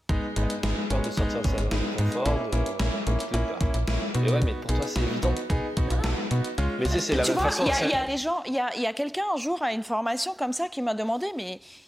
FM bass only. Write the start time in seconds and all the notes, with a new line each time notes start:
0.09 G#1
0.36 G#1
0.63 G#1
0.90 G#1
1.17 G#1
1.45 G#1
1.58 G#1
1.71 G#1
1.98 G#2
2.26 A#1
2.52 A#1
2.80 A#1
3.07 A#1
3.34 A#1
3.61 A#1
3.74 A#1
3.88 A#1
4.15 B2
4.69 B1
4.96 B1
5.23 B1
5.50 B1
5.77 B1
5.90 B1
6.04 B1
6.31 B2
6.58 C#2
6.85 C#2
7.12 C#2
7.39 C#2
7.66 C#2
7.93 C#2
8.07 C#2
8.20 C#2
8.47 C#3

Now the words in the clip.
Bah, Une peur de sortir de sa zone de confort, de... comme toutes les peurs. Mais ouais, mais pour toi, c'est évident. Non, non, mais. Mais tu sais, c'est la même façon. Il y, a, des gens, il y a, y a quelqu'un un jour à une formation comme ça qui m'a demandé, mais,